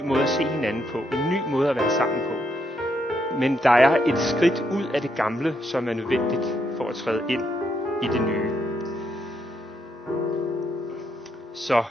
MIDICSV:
0, 0, Header, 1, 2, 480
1, 0, Start_track
1, 0, Tempo, 993377
1, 60, Time_signature, 4, 2, 24, 8
1, 5696, End_track
2, 0, Start_track
2, 0, Title_t, "Upright piano"
2, 0, Program_c, 0, 0
2, 0, Control_c, 0, 64, 127
2, 0, Note_on_c, 0, 48, 49
2, 0, Note_on_c, 0, 55, 42
2, 0, Note_on_c, 0, 58, 48
2, 0, Note_on_c, 0, 62, 51
2, 0, Note_on_c, 0, 63, 54
2, 0, Note_on_c, 0, 67, 50
2, 0, Note_on_c, 0, 70, 48
2, 0, Note_on_c, 0, 74, 82
2, 0, Note_on_c, 0, 75, 84
2, 37, Note_on_c, 0, 41, 48
2, 54, Note_on_c, 0, 51, 42
2, 58, Note_off_c, 0, 55, 0
2, 59, Note_off_c, 0, 48, 0
2, 62, Note_off_c, 0, 58, 0
2, 64, Note_off_c, 0, 63, 0
2, 65, Note_off_c, 0, 62, 0
2, 66, Note_off_c, 0, 74, 0
2, 66, Control_c, 0, 64, 0
2, 67, Note_off_c, 0, 75, 0
2, 70, Note_off_c, 0, 67, 0
2, 70, Note_on_c, 0, 69, 68
2, 71, Note_off_c, 0, 70, 0
2, 71, Note_on_c, 0, 60, 44
2, 71, Note_on_c, 0, 63, 70
2, 71, Note_on_c, 0, 72, 87
2, 91, Note_on_c, 0, 67, 54
2, 165, Control_c, 0, 64, 127
2, 533, Note_off_c, 0, 69, 0
2, 540, Note_on_c, 0, 69, 84
2, 562, Note_off_c, 0, 72, 0
2, 843, Note_off_c, 0, 69, 0
2, 854, Note_off_c, 0, 51, 0
2, 861, Note_off_c, 0, 63, 0
2, 862, Note_on_c, 0, 51, 44
2, 865, Note_on_c, 0, 72, 84
2, 868, Note_on_c, 0, 55, 36
2, 868, Note_on_c, 0, 63, 67
2, 869, Note_on_c, 0, 69, 65
2, 876, Note_on_c, 0, 65, 44
2, 1342, Note_on_c, 0, 70, 70
2, 1360, Note_off_c, 0, 72, 0
2, 1490, Note_off_c, 0, 69, 0
2, 1497, Note_on_c, 0, 69, 74
2, 1508, Note_off_c, 0, 70, 0
2, 1802, Note_off_c, 0, 69, 0
2, 1808, Note_off_c, 0, 63, 0
2, 1821, Note_off_c, 0, 65, 0
2, 1821, Note_on_c, 0, 70, 88
2, 1828, Note_on_c, 0, 62, 46
2, 1828, Note_on_c, 0, 65, 52
2, 1973, Note_off_c, 0, 41, 0
2, 1977, Note_on_c, 0, 46, 54
2, 1983, Note_on_c, 0, 56, 51
2, 1984, Note_off_c, 0, 51, 0
2, 1984, Note_off_c, 0, 60, 0
2, 1988, Note_off_c, 0, 55, 0
2, 1991, Note_off_c, 0, 62, 0
2, 1991, Control_c, 0, 64, 0
2, 1991, Note_on_c, 0, 60, 50
2, 1999, Note_on_c, 0, 62, 60
2, 2000, Note_off_c, 0, 67, 0
2, 2072, Control_c, 0, 64, 127
2, 2444, Note_off_c, 0, 70, 0
2, 2767, Note_off_c, 0, 65, 0
2, 2923, Note_on_c, 0, 43, 48
2, 2940, Note_on_c, 0, 53, 45
2, 2941, Note_off_c, 0, 46, 0
2, 2944, Note_off_c, 0, 56, 0
2, 2948, Note_off_c, 0, 60, 0
2, 2952, Note_off_c, 0, 62, 0
2, 2952, Control_c, 0, 64, 0
2, 2957, Note_on_c, 0, 56, 50
2, 2975, Note_on_c, 0, 59, 58
2, 3040, Control_c, 0, 64, 127
2, 3428, Note_on_c, 0, 62, 48
2, 3549, Note_on_c, 0, 65, 47
2, 3650, Note_off_c, 0, 62, 0
2, 3677, Note_on_c, 0, 67, 46
2, 3751, Note_off_c, 0, 65, 0
2, 3794, Note_on_c, 0, 68, 51
2, 3819, Note_off_c, 0, 67, 0
2, 3886, Note_on_c, 0, 41, 54
2, 3893, Note_off_c, 0, 43, 0
2, 3901, Note_off_c, 0, 53, 0
2, 3902, Note_on_c, 0, 51, 53
2, 3909, Control_c, 0, 64, 0
2, 3910, Note_off_c, 0, 56, 0
2, 3919, Note_off_c, 0, 59, 0
2, 3920, Note_on_c, 0, 55, 51
2, 3937, Note_on_c, 0, 57, 65
2, 3956, Note_off_c, 0, 68, 0
2, 3986, Control_c, 0, 64, 127
2, 4854, Note_off_c, 0, 51, 0
2, 4861, Note_on_c, 0, 51, 44
2, 4868, Note_on_c, 0, 53, 36
2, 4869, Note_off_c, 0, 55, 0
2, 4876, Note_on_c, 0, 55, 42
2, 5696, Note_off_c, 0, 41, 0
2, 5696, Note_off_c, 0, 51, 0
2, 5696, Note_off_c, 0, 53, 0
2, 5696, Note_off_c, 0, 55, 0
2, 5696, Note_off_c, 0, 57, 0
2, 5696, End_track
0, 0, End_of_file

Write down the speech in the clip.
måde at se hinanden på, en ny måde at være sammen på. Men der er et skridt ud af det gamle, som er nødvendigt for at træde ind i det nye. Så